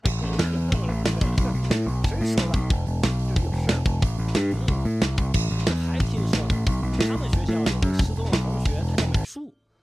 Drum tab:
CC |x---------------|----------------|----------------|----------------|
HH |--o-o-o-o-o-o-o-|o-o-o-o-o-o-o-o-|o-o-o-o-o-o-o-o-|o-o-o-o-o-o-o-o-|
SD |---oo-------o---|---oo-------o---|----o-------o---|---oo-------o---|
BD |o-------o-----o-|o-------o-----o-|o-------o-----o-|o-------o-----o-|

CC |x---------------|----------------|----------------|
HH |--o-o-o-o-o-o-o-|o-o-o-o-o-o-o-o-|o-o-o-o-o-o-o-o-|
SD |---oo-------o---|---oo-------o---|---oo-------o---|
BD |o-------o-----o-|o-------o-----o-|o-------o-----o-|